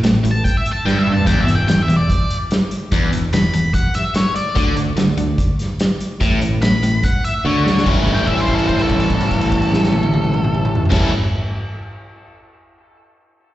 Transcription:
0.04 A1 A2, snare, closed hi-hat
0.24 A1 A2, closed hi-hat
0.31 A5
0.44 G5, kick, closed hi-hat
0.57 E5
0.66 closed hi-hat
0.71 A5
0.85 G1 G2 G5, snare
0.99 E5
1.07 mid tom
1.12 A5
1.17 floor tom
1.26 E1 E2 G5, kick, closed hi-hat, crash
1.41 E5
1.47 E1 E2, closed hi-hat
1.55 G5
1.68 E1 E2 G5, snare, closed hi-hat
1.82 E5
1.88 E1 E2, closed hi-hat
1.96 D5
2.10 kick, closed hi-hat
2.30 closed hi-hat
2.51 snare, closed hi-hat
2.71 closed hi-hat
2.92 E1 E2, kick, closed hi-hat
3.12 E1 E2, closed hi-hat
3.33 E1 E2 B5, snare, closed hi-hat
3.53 E1 E2, closed hi-hat
3.74 F#5, kick, closed hi-hat
3.94 E5, snare, closed hi-hat
4.14 C#5, snare, closed hi-hat
4.36 D5, closed hi-hat
4.55 D2 D3, kick, closed hi-hat
4.76 D2 D3, closed hi-hat
4.96 D2 D3, snare, closed hi-hat
5.17 D2 D3, closed hi-hat
5.38 kick, closed hi-hat
5.59 snare, closed hi-hat
5.79 snare, closed hi-hat
6.00 closed hi-hat
6.21 A1 A2, kick, closed hi-hat
6.41 A1 A2, closed hi-hat
6.62 A1 A2 B5, snare, closed hi-hat
6.83 A1 A2, closed hi-hat
7.03 F#5, kick, closed hi-hat
7.24 E5, closed hi-hat
7.45 D2 D3 C#5, high tom
7.65 C#5, snare
7.77 snare
7.86 A1 A2 E3 G3 C#4 E4, kick, crash
8.07 kick, crash
8.14 G5, crash
8.27 E5, kick, crash
8.38 C5, crash
8.48 kick, crash
8.54 A4
8.59 crash
8.68 C5, kick, crash
8.79 A4, crash
8.89 kick, crash
9.00 crash
9.10 kick, crash
9.20 crash
9.31 kick, crash
9.41 crash
9.52 kick, crash
9.62 crash
9.73 snare
9.84 snare
9.93 high tom
10.03 high tom
10.14 high tom
10.24 mid tom
10.34 mid tom
10.44 mid tom
10.54 mid tom
10.65 mid tom
10.75 floor tom
10.85 floor tom
10.90 A1 A2 E3 G3 C#4 A4, kick, snare, crash
10.94 E4

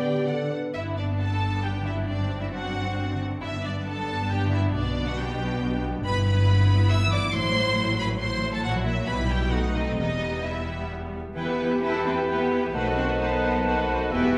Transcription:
Already playing: D3 G3 B3 G4 D5 G5
0.12 D4
0.27 D3 A4 D5 F#5
0.44 D4
0.51 B4
0.59 D4 D5
0.74 G1 G2 B3 D4 E4 E5
0.90 G3
0.97 D4 D5
1.05 D4
1.19 A4 B4 A5
1.35 G4
1.49 D4
1.64 G3 G4 G5
1.79 D3
1.86 E4 E5
1.94 G3
2.08 G2 C4 D4 D5
2.23 A3
2.38 D4 E4 E5
2.53 F#4 C5 F#5
2.68 A4
2.83 D4
2.98 A3
3.13 D3
3.28 A3
3.41 G1 G2 B3 D4 E4 E5
3.57 G3
3.64 D4 D5
3.71 D4
3.86 A4 B4 A5
4.01 G4
4.16 D4
4.30 G3 G4 G5
4.45 D3
4.52 E4 E5
4.59 G3
4.73 B1 B2 D4 D5
4.88 G3
5.03 D4
5.08 F#4 F#5
5.18 G4 B4 G5
5.32 G4
5.47 D4
5.61 G3
5.76 B3
5.90 G3
6.04 G1 G2 B3 E4 B4 B5
6.19 G3
6.26 B4 B5
6.34 E4
6.48 B4
6.62 G4
6.76 E4
6.90 G3 E5 E6
7.05 E3
7.13 D5 D6
7.20 G3
7.34 A1 A2 F#3 C5 C6
7.48 F#3
7.63 E4
7.78 A4
7.92 F#4
7.99 B4 B5
8.06 E4
8.21 F#3 C5 C6
8.36 E3
8.50 F#3 A4 A5
8.64 A#1 A#2 F#3 E4 F#4 F#5
8.79 F#3
8.85 E4 E5
8.93 E4 C#5
9.07 B1 B2 G3 E4 B4 B5
9.23 G3
9.29 G4 G5
9.37 E4 B4
9.52 B2 A3 D#4 F#4 F#5
9.68 A3
9.75 C4 D#4 D#5
9.83 D#4 B4
9.97 E1 E2 E3 G3 B3 D#4 D#5
10.13 B3
10.29 B4
10.44 G3 B3 E4 G4 E5
10.59 B4
10.74 B3
10.90 G3
11.05 B3
11.20 G3
11.35 E2 E3 B3 E4 G4 B4 E5 G5 B5
11.48 G4 B4 E5
11.60 E4 B4 G5
11.67 G4 E5
11.71 G4
11.83 E4 F#4 A4 B4 G5
11.95 G4 E5
12.06 C4 E4 B4 G5
12.18 G4 E5
12.29 G3 B3 E4 G4 B4 G5
12.41 G4 E5
12.52 E4 B4 G5
12.59 B3 G4
12.64 E5
12.73 B1 B2 D#3 A3 F#4 A4 B4 C5 D#5 F#5 A5
12.85 A4 B4 D#5
12.90 D#4
12.97 C4 B4 C5 F#5
13.09 A4 B4 D#5
13.19 B3 D#4 B4 C5 F#5
13.32 A4 B4 D#5
13.43 B4 C5 F#5
13.50 A3
13.55 A4 B4 D#5
13.66 F#3 F#4 B4 C5 F#5
13.78 D#4 A4 B4 D#5
13.89 B4 C5 F#5
13.96 A3 D#5
14.01 A4 B4
14.11 E1 E2 E3 B3 E4 G4 B4 E5 G5
14.23 G4 E5
14.27 E4
14.34 G5

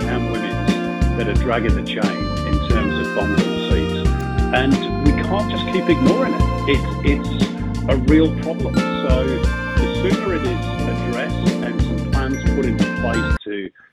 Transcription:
Already playing: D4 F4 C5 D5 A5 D6 A6 C7
0.00 A#1 F3 A#3 C4 D4 A4, closed hi-hat
0.04 F4
0.34 G6, closed hi-hat
0.51 A#1, closed hi-hat
0.66 F3 A#3 C4 D4, snare, closed hi-hat
0.70 F4
0.84 muted fretless electric bass stroke, closed hi-hat
1.01 C2, kick, closed hi-hat
1.20 closed hi-hat
1.35 D4, kick, closed hi-hat
1.53 closed hi-hat
1.68 F3 A#3 C4 D4 A4, kick, closed hi-hat
1.86 closed hi-hat
2.02 D5, snare, closed hi-hat
2.20 G1
2.36 D2, closed hi-hat
2.53 kick, closed hi-hat
2.68 D#2 F3 A#3 D#4 F4 G4 D#5 F5 D#6, kick, closed hi-hat
2.73 C5
3.04 closed hi-hat
3.21 D#2, closed hi-hat
3.37 F3 A#3 D#4 F4 G4 A#4, snare, closed hi-hat
3.55 muted fretless electric bass stroke
3.71 F2, kick, closed hi-hat
3.89 closed hi-hat
4.05 C2 G4, kick, closed hi-hat
4.22 closed hi-hat
4.37 F3 A#3 D#4 F4 G4, kick, closed hi-hat
4.56 A#1, closed hi-hat
4.71 F4, snare, closed hi-hat
4.89 G1
5.04 G1 F3 A#3 C4 D4 A4 C5 F5 A5 C6, kick, closed hi-hat
5.09 A6
5.24 F4, closed hi-hat
5.39 closed hi-hat
5.56 snare, closed hi-hat
5.73 closed hi-hat
5.90 A#1, closed hi-hat
6.05 F3 A#3 C4 D4 A4, snare, closed hi-hat
6.25 muted fretless electric bass stroke
6.40 A#1, kick, closed hi-hat
6.58 closed hi-hat
6.74 C2, kick, closed hi-hat
6.91 closed hi-hat
7.05 F3 A#3 C4 D4, kick, closed hi-hat
7.09 A4
7.24 A1, closed hi-hat
7.40 snare, closed hi-hat
7.57 G1, closed hi-hat
7.75 A1, closed hi-hat
7.91 kick, closed hi-hat
8.06 A#1 F3 A#3 C4 D4 A4 C5 D5 D6, kick, closed hi-hat
8.25 closed hi-hat
8.43 closed hi-hat
8.59 C2, closed hi-hat
8.74 F3 A#3 C4 D4 F6, snare, closed hi-hat
8.78 A4 C5
8.93 muted fretless electric bass stroke
9.10 D2 A#4, kick, closed hi-hat
9.28 closed hi-hat
9.43 A#1 C5, kick, closed hi-hat
9.75 F3 A#3 C4 D4 A#4, kick, closed hi-hat
9.80 A5
9.94 A1, closed hi-hat
10.10 A4, snare, closed hi-hat
10.28 F1
10.45 A1 F4, closed hi-hat
10.62 closed hi-hat
10.77 A#1 F3 A#3 C4 D4 A4, closed hi-hat
10.95 snare, closed hi-hat
11.13 closed hi-hat
11.29 A#1, closed hi-hat
11.43 F3 A#3 C4 D4 A4, snare, closed hi-hat
11.62 muted fretless electric bass stroke, closed hi-hat
11.79 C2, kick, closed hi-hat
11.98 closed hi-hat
12.13 A#1 G6, kick, closed hi-hat
12.30 C7, closed hi-hat
12.44 F3 A#3 C4 D4 A4, kick, closed hi-hat
12.63 A1, closed hi-hat
12.79 snare, closed hi-hat
12.83 C5
12.96 F1 F4 F5, closed hi-hat
13.07 G4 G5
13.13 D2 A4 A5 F6, closed hi-hat
13.23 A#4 A#5
13.30 C5 C6, kick, closed hi-hat

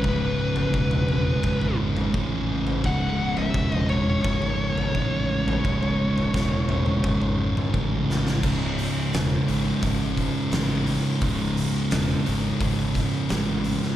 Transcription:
Already playing: B4
0.04 C#1 C#2 G#2 C#3, kick, floor tom
0.56 floor tom
0.74 E1, kick
0.91 floor tom, mid tom
1.08 G#2 C#3, floor tom
1.13 C#2
1.43 G#1, kick, floor tom
1.61 floor tom
1.97 floor tom
2.14 A1 C#2 G#2 C#3, kick
2.67 floor tom
2.84 C#1 C#2 G#2 C#3 F#5, kick, floor tom
3.37 E5, floor tom
3.54 E1, kick
3.72 D#5, floor tom, mid tom
3.89 C#2 G#2 C#3 C#5, floor tom
4.24 G#1, kick, floor tom
4.42 floor tom
4.78 floor tom
4.95 A1 C#2 G#2 C#3, kick
5.48 floor tom
5.64 C#1 C#2 G#2 C#3, kick, floor tom
5.83 floor tom
6.18 floor tom
6.34 E1, kick, snare
6.68 C#2 G#2 C#3, floor tom
6.86 mid tom
7.04 G#1, kick, floor tom
7.22 floor tom
7.57 floor tom
7.73 A1 C#2 G#2 C#3, kick, floor tom
8.10 snare
8.27 snare
8.43 C#1 C#2 G#2 C#3, kick, crash
8.78 open hi-hat
9.13 E1, snare, open hi-hat
9.48 G#1 C#2 G#2 C#3, open hi-hat
9.83 G#1, kick, open hi-hat
10.17 kick, open hi-hat
10.52 A1 C#2 G#2 C#3, snare, open hi-hat
10.87 open hi-hat
11.21 C#1 C#2 G#2, kick, open hi-hat
11.26 C#3
11.57 open hi-hat
11.91 E1, snare, open hi-hat
12.26 G#1 C#2 G#2 C#3, open hi-hat
12.60 G#1, kick, open hi-hat
12.95 kick, snare, open hi-hat
13.29 A1 C#2 G#2, snare, open hi-hat
13.34 C#3
13.64 open hi-hat
13.83 snare

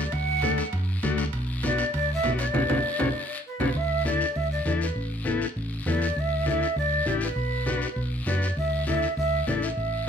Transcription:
Already playing: D5
0.12 D2 F#5, high conga, high timbale, long guiro
0.42 A3 D4 A4, high conga, high timbale, short guiro
0.58 high timbale, short guiro
0.73 F#2, high conga, high timbale, long guiro
1.03 D2 A3 D4 F#4, high conga, high timbale, short guiro
1.18 high timbale, short guiro
1.33 B1, high conga, high timbale, long guiro
1.63 B3 D4 F#4 D5, high conga, high timbale, short guiro
1.78 high timbale, short guiro
1.94 D2 D5, high conga, high timbale, long guiro
2.13 E5
2.24 B1 B3 D4 F#4, high conga, high timbale, low timbale, short guiro
2.38 D5, high timbale, short guiro
2.54 B1 C#4 D4 F#4, high conga, high timbale, long guiro
2.69 B1 C#4 D4 F#4, high conga, high timbale, long guiro
2.99 B1 C#4 D4 F#4, high conga, high timbale, long guiro
3.46 B4
3.60 B1 C#4 D4 F#4, high conga, high timbale, long guiro
3.75 D2 E5, high conga, long guiro
4.05 D4 E4 A4 D5, high conga, short guiro
4.21 short guiro
4.36 D2 E5, high conga, long guiro
4.51 D5
4.65 E2 D4 E4 A4 D5, high conga, short guiro
4.81 B4, short guiro
4.96 A1, high conga, long guiro
5.25 B3 E4 A4, high conga, short guiro
5.42 short guiro
5.56 A1, high conga, long guiro
5.86 E2 B3 E4 A4 D5, high conga, short guiro
6.02 short guiro
6.16 D2 E5, high conga, long guiro
6.46 D4 E4 A4 E5, high conga, short guiro
6.62 short guiro
6.76 D2 D5, high conga, long guiro
7.06 A1 D4 E4 G4 D5, high conga, short guiro
7.21 B4, short guiro
7.36 B1, high conga, long guiro
7.66 D4 F#4 B4, high conga, short guiro
7.82 short guiro
7.96 B1, high conga, long guiro
8.26 F#2 D4 F#4 B4 D5, high conga, short guiro
8.42 short guiro
8.57 D2 E5, high conga, long guiro
8.87 D4 E4 A4 E5, high conga, short guiro
9.02 short guiro
9.17 D2 E5, high conga, long guiro
9.47 A1 D4 E4 A4 D5, high conga, short guiro
9.62 E5, short guiro
9.77 A1, high conga, long guiro

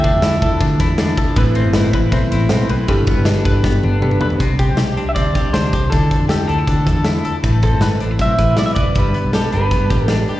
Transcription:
Already playing: D2 D3 F3 A3 D4 E4 A4 E5
0.04 D4, kick, ride
0.14 F2 F3 A3 E4
0.22 E4, snare, ride
0.41 D2 D3 F3 A3 E4 A4, kick, ride
0.61 D3 D4, kick, ride
0.80 E2 E4, kick, snare, ride
0.90 E4
0.97 D3 F3 A3 D4 E4, snare, ride
1.07 F3 A3 E4
1.17 D3 F3 A3 E4 A4, kick, ride
1.36 A1 A2 E3 A3 C4 E4 A4 B4, kick, ride
1.55 C4, ride
1.64 G1 A3 C4 E4 B4
1.73 C4 E4 A4 B4, snare, ride
1.93 A1 A3 C4 E4 B4, kick, ride
2.12 B1 B3 C4 E4 A4 C5, kick, ride
2.31 A1 C4 E4, snare, ride
2.49 B1 A3 C4 E4 A4 B4 C5, snare, ride
2.60 A3 C4 E4 B4
2.68 B1 A3 C4 E4 B4, ride
2.87 G1 G2 G3 A3 D4 E4 G4 A4 B4, kick, ride
3.07 B3, kick, ride
3.16 G1 D4 G4 B4
3.25 D4 G4 A4 B4, snare, ride
3.44 G2 A3 D4 G4 B4, kick, ride
3.56 E4
3.63 G2 B3 D4 G4 A4 B4, kick, snare
3.83 G1 D4, high tom
4.00 A3 B3 D4 G4 A4 B4, mid tom
4.09 D4 G4 B4, mid tom
4.19 A3 D4 G4 B4, floor tom
4.30 floor tom
4.36 C2 C3 G3 C4 D4 G4, kick
4.40 closed hi-hat
4.59 C4 G4, kick, closed hi-hat
4.69 B1
4.75 G3 C4 D4 G4, snare, closed hi-hat
4.95 C2 G3 C4 D4 G4, closed hi-hat
5.09 E5
5.15 D2 C4 D5, kick, closed hi-hat
5.33 C2 C3 G3 C4 D4 G4, kick, snare, closed hi-hat
5.53 D2 D4 C5, snare, closed hi-hat
5.61 C4 D4 G4
5.73 C2 G4, kick, closed hi-hat
5.90 D2 D3 F3 A3 E4 A4, kick, closed hi-hat
6.11 D4, kick, closed hi-hat
6.21 F2
6.27 D3 F3 A3 E4 G4 A4, snare, closed hi-hat
6.47 D2 D3 F3 A3 D4 E4 A4, closed hi-hat
6.58 E4
6.67 D3 D4, kick, closed hi-hat
6.85 E2 D3 F3 A3 E4 A4, kick, snare, closed hi-hat
7.04 E4, snare, closed hi-hat
7.13 F3 A3 E4
7.25 A4, closed hi-hat
7.41 A1 A2 A3 C4 E4 B4, kick, closed hi-hat
7.62 C4 A4, kick, closed hi-hat
7.73 G1
7.79 A3 C4 E4 B4, snare, closed hi-hat
7.99 A1 A3 C4 D4 E4 B4, closed hi-hat
8.11 E4
8.19 B1 C4 E5, kick, closed hi-hat
8.37 A1 A2 E3 A3 C4 E4 B4, kick, snare, closed hi-hat
8.57 B1 E4 D5, snare, closed hi-hat
8.66 A3 C4 E4 B4 E5
8.75 F1 B4 D5, kick, closed hi-hat
8.95 G1 G2 A3 D4 G4 B4, kick, closed hi-hat
9.14 B3, closed hi-hat
9.24 B1
9.33 A3 D4 G4 A4 B4, snare, closed hi-hat
9.52 G1 A3 D4 G4 B4, closed hi-hat
9.71 G2 B3, kick, closed hi-hat
9.90 A1 G3 A3 D4 G4 B4, kick, snare, closed hi-hat
10.07 D4 A4, snare, closed hi-hat
10.18 D4 G4 B4
10.28 G4, open hi-hat

